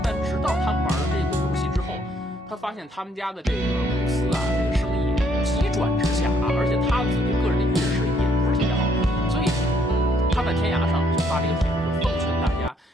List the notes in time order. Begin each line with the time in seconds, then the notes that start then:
Already playing: B2 F#3 A3 D4
0.04 D2 C#4 E4 F#4 C#5, kick, closed hi-hat
0.25 C#4
0.47 D2 F#4 F#5, closed hi-hat
0.67 C#4
0.89 D2 F#3, snare, closed hi-hat
1.07 F#4 E5
1.32 C#2 C#4, closed hi-hat
1.54 F#4
1.75 kick, crash
3.45 B1 B2 F#3 D4 F#4 B4 A5, kick, crash
3.49 A3 D4 B4
3.54 F#4
3.90 B1 D4, ride
4.32 B1 A3 E5, snare, tambourine
4.75 B1 D4, kick, ride
5.17 B1 B2 F#3 A3 D4 F#4 D5, kick
5.60 A1 F#4, kick, ride
5.65 A3
6.03 B1 D4, snare, ride, tambourine
6.47 B1 A3 C#5, ride
6.87 B1 B2 F#3 B5, kick
6.92 A3 D4 B4
6.96 F#4
7.32 B1 D4, ride
7.75 B1 A3, snare, ride, tambourine
8.18 B1 D4, ride
8.60 B1 B2 F#3 A3 D4, ride
8.64 F#4
9.03 A1 D4 F#4, kick
9.09 A3
9.47 B1 D4, snare, ride, tambourine
9.89 B1 A3, ride
10.30 E2 E3 B3 G4 D5 E5, kick
10.36 D4 G4 B4
10.75 E2 D4, ride
11.18 E2 B3 E5, snare, ride, tambourine
11.61 E2 D4, kick, ride
12.01 E2 E3 B3, kick
12.06 D4 D5
12.11 G4
12.47 D2 G4, kick, ride